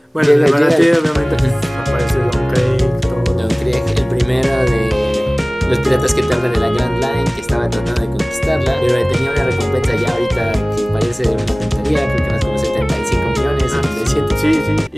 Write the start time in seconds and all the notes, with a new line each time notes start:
0.23 snare
0.46 snare
0.70 snare
0.81 snare
0.93 snare
1.05 snare
1.15 C#2 G#3 C#4 F4 G#4 C#5, kick, closed hi-hat
1.39 G#1 C#4 F4 G#4 C#5, kick, closed hi-hat
1.50 C#4 F4 G#4
1.62 C#4 F4 G#4 C#5, snare, closed hi-hat
1.86 C#2 C#4 F4 G#4 C#5, closed hi-hat
1.98 snare
2.09 G#1 C#4 F4 G#4 C#5, kick, closed hi-hat
2.32 C2 G#3 C#4 F4 G#4 A#4, kick, closed hi-hat
2.55 G#1 C#4 F4 G#4 C#5, snare, closed hi-hat
2.79 A1 C#4 F4 G#4 C#5, kick, closed hi-hat
3.02 A#1 C#4 F4 A#4 C#5, kick, closed hi-hat
3.26 F2 C#4 F4 A#4 C#5, kick, closed hi-hat
3.49 C#2 C#4 F4 A#4 C#5, snare, closed hi-hat
3.73 C#4 F4 A#4 C#5, closed hi-hat
3.85 G#1, snare
3.96 A#1 C#4 F4 A#4 C#5, kick, closed hi-hat
4.20 C2 C#4 F4 A#4 C#5, kick, closed hi-hat
4.43 B1 C#4 F4 A#4 C#5, snare, closed hi-hat
4.67 C2 C#4 F4 A#4 C#5, kick, closed hi-hat
4.91 C#2 G#3 C#4 F4 G#4 C5, kick, crash
5.14 G#3 C#4 F4 G#4, closed hi-hat
5.26 C#2
5.38 G#3 C#4 F4 G#4 A#4, snare, closed hi-hat
5.61 F2 G#3 C#4 F4 G#4, kick, closed hi-hat
5.73 C#2
5.85 G#3 C#4 F4 G#4, closed hi-hat
6.08 D#2 G#3 C#4 F4 G#4, kick, closed hi-hat
6.21 snare
6.31 G#3 C#4 F4 G#4, snare, closed hi-hat
6.55 F2 G#3 C#4 F4 G#4, kick, closed hi-hat
6.67 A1
6.78 A#1 A#3 C#4 F4 A#4, kick, closed hi-hat
7.02 A#3 C#4 F4 A#4, closed hi-hat
7.14 A#1
7.25 A#3 C#4 F4 A#4, snare, closed hi-hat
7.48 C#2 A#3 C#4 F4 G#4, kick, closed hi-hat
7.62 A#1
7.72 A#3 C#4 F4 A#4, closed hi-hat
7.85 snare
7.96 C2 A#3 C#4 F4 A#4, kick, closed hi-hat
8.19 A#3 C#4 F4 A#4 C#5, snare, closed hi-hat
8.42 C#2 A#3 C#4 F4 A#4, kick, closed hi-hat
8.56 F1
8.66 F#1 A#3 C#4 F#4 A#4 C5, kick, closed hi-hat
8.88 A#3 C#4 F#4 A#4, closed hi-hat
9.02 F#1
9.12 A#3 C#4 F#4 A#4, snare, closed hi-hat
9.36 A#1 A#3 C#4 F#4 A#4, kick, closed hi-hat
9.49 F#1, snare
9.58 A#3 C#4 F#4 G#4 A#4, closed hi-hat
9.82 G#1 A#3 C#4 F#4 A#4, kick, closed hi-hat
9.97 snare
10.06 A#3 C#4 F#4 A#4 C5, snare, closed hi-hat
10.30 A#1 A#3 C#4 F#4 A#4, kick, closed hi-hat
10.41 G1
10.53 G#1 G#3 C4 D#4 G#4, kick, closed hi-hat
10.76 G#3 C4 D#4 G#4, closed hi-hat
10.89 G#1
11.00 G#3 C4 D#4 G#4, snare, closed hi-hat
11.24 C2 G#3 C4 D#4 G#4, kick, closed hi-hat
11.36 G#1, snare
11.47 G#3 C4 D#4 G#4, kick, closed hi-hat
11.60 A#1, snare
11.71 C2 G#3 C4 D#4 G#4, kick, closed hi-hat
11.83 C#2, snare
11.94 G#3 C4 D#4 G#4 C#5, snare
12.07 C2
12.18 C2 G#3 C4 D#4 G#4, mid tom
12.30 floor tom
12.41 C#2 G#3 C#4 F4 G#4 C5, kick, closed hi-hat
12.64 G#3 C#4 F4 G#4, closed hi-hat
12.78 C#2
12.82 A4
12.89 G#3 C#4 F4 G#4 A#4, snare, closed hi-hat
13.12 F2 G#3 C#4 F4 G#4, kick, closed hi-hat
13.24 C2
13.35 C#2 G#3 C#4 F4 G#4, closed hi-hat
13.60 G#3 C#4 F4 G#4, kick, closed hi-hat
13.72 D#2, snare
13.83 G#3 C#4 F4 G#4, snare, closed hi-hat
14.06 C#2 G#3 C#4 F4 G#4, kick, closed hi-hat
14.18 G1
14.30 G#1 G#3 C4 D#4 G#4 A#4, kick, closed hi-hat
14.53 G#3 C4 D#4 G#4, closed hi-hat
14.66 G#1
14.77 G#3 C4 D#4 G#4, snare, closed hi-hat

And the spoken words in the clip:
Bueno, en el Baratie, obviamente pues, aparece Don Craig, todo. Don Craig, el primero de los piratas que te habla de la Grand Line, que estaba tratando de conquistarla, pero tenía una recompensa ya ahorita que parece una tontería, creo que no es como 75 millones, Ah, 77. sí, sí, sí.